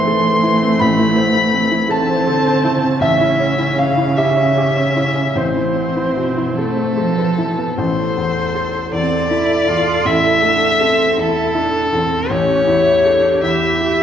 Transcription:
0.00 0.77 A1 medium
0.00 1.89 E3 medium
0.00 1.91 A3 medium
0.00 0.62 C4 medium
0.00 0.43 E4 medium
0.00 0.07 A4 medium
0.00 0.25 C5 medium
0.00 0.83 E5 loud
0.00 0.76 C6 loud
0.00 0.83 C6 loud
0.07 0.37 A4 medium
0.25 0.55 C5 medium
0.43 0.73 E4 medium
0.62 0.91 C4 medium
0.79 2.98 A1 medium
0.79 1.86 B5 loud
0.79 1.93 B5 loud
0.99 1.27 E4 medium
1.16 1.45 C5 medium
1.35 1.64 E4 medium
1.53 1.83 C4 medium
1.71 2.01 E4 medium
1.89 2.29 E3 medium
1.89 3.00 C4 medium
1.89 2.19 A4 medium
1.89 2.98 A5 loud
1.89 3.02 A5 medium
2.09 2.39 C5 medium
2.27 2.66 D3 medium
2.27 2.57 A4 medium
2.46 2.76 C5 medium
2.65 5.36 C#3 medium
2.65 2.94 E4 medium
2.83 3.02 C4 medium
3.01 5.32 A1 medium
3.01 4.14 C#4 medium
3.01 3.74 E5 medium
3.01 3.80 E5 medium
3.21 3.51 E4 medium
3.40 3.71 C#5 medium
3.59 3.90 E4 medium
3.78 4.09 C#4 medium
3.78 4.15 F5 medium
3.78 4.18 F5 medium
3.97 4.29 E4 medium
4.15 5.36 C#4 medium
4.15 4.49 G4 medium
4.15 5.39 E5 medium
4.15 5.33 E5 medium
4.37 4.68 C#5 medium
4.57 4.89 G4 medium
4.76 5.08 C#5 soft
4.96 5.28 E4 soft
5.15 5.36 C#4 soft
5.35 7.74 A1 medium
5.35 6.48 E3 medium
5.35 7.57 C4 medium
5.35 6.58 C5 medium
5.35 5.75 C5 medium
5.57 5.89 E4 soft
5.76 6.09 C5 soft
5.97 6.29 E4 soft
6.16 6.50 B2 soft
6.37 6.70 E4 soft
6.58 7.00 A3 medium
6.58 6.91 A4 soft
6.58 7.75 A4 medium
6.77 7.10 C5 soft
6.97 7.40 F3 medium
6.97 7.30 A4 medium
7.18 7.51 B4 soft
7.38 7.78 E3 medium
7.38 7.70 E4 soft
7.58 7.78 B3 soft
7.78 10.02 A1 medium
7.78 12.26 A4 medium
7.78 8.92 C5 medium
8.17 8.78 E2 soft
8.55 9.16 A4 medium
8.93 9.53 E2 soft
8.93 9.29 C4 medium
8.93 10.08 D5 loud
9.31 9.91 E4 medium
9.31 9.70 E4 medium
9.68 10.28 E2 medium
9.68 10.07 F4 medium
10.05 12.25 A1 medium
10.05 10.45 E4 medium
10.05 11.20 E5 loud
10.42 11.02 A3 medium
10.42 10.83 D4 medium
10.81 11.19 C4 medium
10.81 11.40 A4 medium
11.17 11.77 E2 soft
11.17 11.57 E4 medium
11.17 12.32 A4 loud
11.55 11.95 D4 medium
11.55 12.15 E4 medium
11.92 12.30 E2 medium
11.92 12.29 C4 medium
12.30 14.02 A1 medium
12.30 12.69 C#4 medium
12.30 14.02 G4 medium
12.30 13.43 C#5 loud
12.67 13.28 E2 medium
12.67 13.06 E4 medium
13.05 13.45 D4 medium
13.05 13.66 A4 medium
13.43 14.02 E2 soft
13.43 14.02 E4 medium
13.43 14.02 E5 medium
13.80 14.02 G4 soft

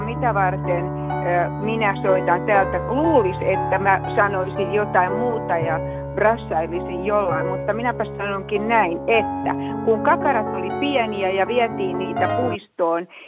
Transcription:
0.00 2.53 D2 medium
0.00 1.11 B5 medium
0.17 0.92 D3 soft
0.64 1.08 D4 soft
0.64 1.08 F#4 soft
1.10 1.55 D4 soft
1.10 1.56 F#4 soft
1.10 1.59 F#5 medium
1.59 2.37 B3 soft
2.06 2.53 D4 soft
2.06 2.53 F#4 soft
2.06 2.56 B4 medium
2.55 5.60 D2 medium
2.55 3.05 C5 medium
3.04 3.86 A2 soft
3.04 3.55 A5 medium
3.54 4.02 D4 soft
3.54 4.02 F#4 soft
3.54 4.05 G#5 medium
4.04 4.53 D4 soft
4.04 4.54 F#4 soft
4.04 4.57 F#5 medium
4.56 5.42 A3 soft
4.56 5.09 D5 medium
5.08 5.60 D4 soft
5.08 5.60 F#4 soft
5.08 5.63 B4 medium
5.61 7.26 C#2 soft
5.61 7.27 C#5 soft
6.19 7.08 A3 soft
6.74 7.27 C#4 soft
6.74 7.27 F#4 soft
7.29 9.11 C#2 soft
7.29 7.38 C#5 medium
7.39 7.47 B4 soft
7.45 9.14 C#5 soft
7.90 8.92 G#3 soft
8.55 9.11 C#4 soft
8.55 9.12 F4 soft
9.14 12.14 F#2 medium
9.14 10.71 G#5 medium
9.43 9.85 C#3 soft
9.69 10.11 A3 soft
9.95 10.36 C#4 soft
10.21 10.61 F#4 soft
10.46 10.87 A4 soft
10.70 11.12 F#4 soft
10.70 12.17 F#5 medium
10.96 11.36 A4 soft
11.21 11.60 F#4 soft
11.46 11.84 A3 soft
11.70 12.08 C#3 soft
11.94 12.18 A3 soft
12.16 12.57 G#2 medium
12.16 12.24 F5 medium
12.24 12.31 D#5 medium
12.29 12.57 F5 medium
12.42 12.57 F3 soft

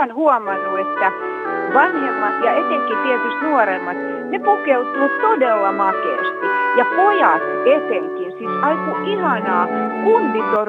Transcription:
0.46 0.87 D2 soft
0.46 0.97 D4 soft
0.46 0.92 D5 medium
0.71 0.80 F#4 soft
0.95 1.36 A2 soft
0.95 1.44 F#4 soft
0.95 1.07 B4 medium
1.20 1.29 F#4 soft
1.20 1.47 A4 soft
1.44 1.85 E2 soft
1.44 1.92 E4 soft
1.44 1.69 G4 medium
1.69 1.77 C#4 soft
1.69 1.92 F#4 medium
1.93 2.34 F#2 soft
1.93 2.43 C#4 soft
1.93 2.40 A4 medium
2.17 2.26 D4 soft
2.41 2.83 G2 soft
2.41 2.91 B3 soft
2.41 2.93 D5 medium
2.66 2.75 B3 soft
2.91 3.33 G2 soft
2.91 3.42 D4 soft
2.91 3.43 B4 medium
3.16 3.25 E4 soft
3.41 3.83 A2 soft
3.41 4.17 C#4 soft
3.41 4.17 A4 soft
3.67 3.76 C#4 soft
3.91 4.34 E2 soft
3.91 4.19 C#4 soft
4.17 4.43 B3 soft
4.42 4.84 G2 soft
4.42 4.95 D4 soft
4.42 4.96 D5 medium
4.69 4.77 B3 soft
4.92 5.33 G2 soft
4.92 5.42 E4 soft
4.92 5.18 C#5 soft
5.19 5.28 E4 soft
5.19 5.30 B4 soft
5.42 5.84 A2 soft
5.42 5.91 E4 soft
5.42 5.94 E5 medium
5.68 5.77 C#4 soft
5.92 6.33 A2 soft
5.92 6.40 F#4 soft
5.92 6.17 D5 medium
6.18 6.27 F#4 soft
6.18 6.28 C#5 medium
6.41 6.86 G2 soft
6.41 6.87 G4 soft
6.41 6.92 G4 medium
6.41 6.93 B4 medium
6.89 7.41 A2 soft
6.89 7.39 E4 soft
6.89 7.43 E4 medium
6.89 7.39 C#5 medium
7.39 8.17 D3 soft
7.39 8.16 F#4 soft
7.39 8.18 F#4 soft
7.39 7.90 D5 soft
8.43 8.87 D2 soft
8.43 8.68 F#3 soft
8.43 8.68 D4 soft
8.43 8.68 A4 soft
8.43 8.68 D6 medium
8.67 8.92 F#3 soft
8.67 8.93 D4 soft
8.67 8.93 A4 soft
8.67 8.92 C#6 medium
8.92 9.36 D2 soft
8.92 9.17 F#3 soft
8.92 9.16 D4 soft
8.92 9.17 A4 soft
8.92 8.98 B5 medium
9.17 9.41 F#3 soft
9.17 9.41 D4 soft
9.17 9.41 A4 soft
9.17 9.40 A5 soft
9.41 9.84 E2 soft
9.41 9.65 A3 soft
9.41 9.66 C#4 soft
9.41 9.65 A4 soft
9.41 9.66 G5 medium
9.64 9.89 A3 soft
9.64 9.89 C#4 soft
9.64 9.89 A4 soft
9.64 9.89 F#5 medium
9.89 10.33 F#2 medium
9.89 10.12 A3 soft
9.89 10.14 D4 soft
9.89 10.13 A4 soft
9.89 10.41 A5 medium
10.12 10.38 A3 soft
10.12 10.38 D4 soft
10.12 10.38 A4 soft
10.38 10.56 G2 medium
10.38 10.56 G3 soft
10.38 10.56 D4 soft
10.38 10.56 B4 soft
10.38 10.56 D6 medium

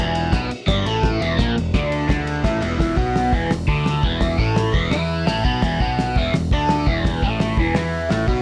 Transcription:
0.00 0.30 E1 loud
0.00 0.31 E2 loud
0.00 0.32 E3 loud
0.15 ride medium
0.32 0.49 B1 loud
0.32 0.49 B2 loud
0.32 0.50 B3 loud
0.32 kick loud
0.32 snare loud
0.32 ride loud
0.50 muted picked electric bass stroke soft
0.50 muted overdriven electric guitar stroke medium
0.50 ride medium
0.67 0.84 G1 loud
0.67 0.84 G2 loud
0.67 0.85 G3 loud
0.67 kick loud
0.67 snare loud
0.67 ride loud
0.85 1.18 A1 loud
0.85 1.20 A2 medium
0.85 1.20 A3 loud
0.85 ride medium
1.03 kick loud
1.03 snare loud
1.03 ride medium
1.20 1.37 E1 medium
1.20 1.37 E2 medium
1.20 1.37 E3 medium
1.20 ride medium
1.37 1.55 A#1 loud
1.37 1.55 A#2 loud
1.37 1.55 A#3 loud
1.37 kick loud
1.37 snare loud
1.37 ride medium
1.56 1.73 E1 medium
1.56 1.70 E2 medium
1.56 ride medium
1.74 2.06 D2 medium
1.74 2.07 D3 medium
1.74 2.08 D4 loud
1.74 kick loud
1.74 snare loud
1.74 ride medium
1.92 ride medium
2.08 2.42 D2 loud
2.08 2.43 D3 loud
2.08 2.44 D4 loud
2.08 kick loud
2.08 snare loud
2.08 ride loud
2.27 ride medium
2.44 2.60 A1 loud
2.44 2.61 A2 medium
2.44 2.61 A3 medium
2.44 kick loud
2.44 snare loud
2.44 ride loud
2.61 2.78 E1 loud
2.61 2.77 E2 medium
2.61 2.78 E3 medium
2.61 ride medium
2.78 2.96 E1 medium
2.78 2.96 E2 medium
2.78 2.96 E3 loud
2.78 kick loud
2.78 snare loud
2.78 open hi-hat medium
2.96 3.30 B1 medium
2.96 3.31 B2 medium
2.96 3.32 B3 loud
2.96 kick loud
3.16 snare loud
3.16 open hi-hat medium
3.32 3.49 E1 medium
3.32 3.49 E2 medium
3.32 3.50 E3 loud
3.32 kick loud
3.50 3.66 E1 medium
3.50 3.65 E2 medium
3.50 snare loud
3.50 open hi-hat medium
3.67 4.01 D2 medium
3.67 4.02 D3 medium
3.67 4.03 D4 loud
3.67 kick loud
3.86 snare loud
3.86 open hi-hat medium
4.03 4.36 E1 medium
4.03 4.38 E2 medium
4.03 4.39 E3 medium
4.03 kick loud
4.21 kick loud
4.21 snare loud
4.21 open hi-hat medium
4.38 4.71 A1 medium
4.38 4.73 A2 medium
4.38 4.73 A3 medium
4.38 kick loud
4.56 snare loud
4.56 open hi-hat medium
4.72 4.90 E1 loud
4.72 4.90 E2 loud
4.72 4.89 E3 loud
4.72 kick loud
4.90 5.24 E2 loud
4.90 5.26 E3 loud
4.90 5.27 E4 loud
4.90 snare loud
4.90 open hi-hat medium
5.26 5.43 A1 medium
5.26 5.44 A2 medium
5.26 5.44 A3 medium
5.26 snare loud
5.26 open hi-hat medium
5.44 5.61 B1 loud
5.44 5.62 B2 medium
5.44 5.62 B3 medium
5.44 kick loud
5.62 5.79 E1 medium
5.62 5.79 E2 loud
5.62 5.80 E3 loud
5.62 kick loud
5.62 snare loud
5.62 open hi-hat medium
5.80 6.14 B1 medium
5.80 6.15 B2 medium
5.80 6.16 B3 medium
5.80 kick loud
5.99 snare loud
5.99 open hi-hat medium
6.16 6.32 E1 loud
6.16 6.33 E2 medium
6.16 6.34 E3 loud
6.16 kick loud
6.34 6.50 E1 medium
6.34 6.48 E2 medium
6.34 snare loud
6.34 open hi-hat medium
6.51 6.84 D2 medium
6.51 6.87 D3 medium
6.51 6.87 D4 medium
6.51 kick loud
6.69 snare loud
6.69 open hi-hat medium
6.86 7.20 E1 medium
6.86 7.21 E2 medium
6.86 7.22 E3 medium
6.86 kick loud
7.05 kick loud
7.05 snare loud
7.05 open hi-hat medium
7.22 7.55 A1 medium
7.22 7.57 A2 medium
7.22 7.58 A3 loud
7.22 kick loud
7.40 snare loud
7.40 open hi-hat medium
7.57 7.74 E1 medium
7.57 7.75 E2 loud
7.57 7.74 E3 loud
7.57 kick loud
7.75 8.08 E2 loud
7.75 8.09 E3 loud
7.75 8.10 E4 loud
7.75 snare loud
7.75 open hi-hat medium
8.10 8.27 A1 medium
8.10 8.27 A2 medium
8.10 8.27 A3 medium
8.10 snare loud
8.10 open hi-hat medium
8.27 8.42 B1 medium
8.27 8.42 B2 medium
8.27 8.42 B3 loud
8.27 kick loud

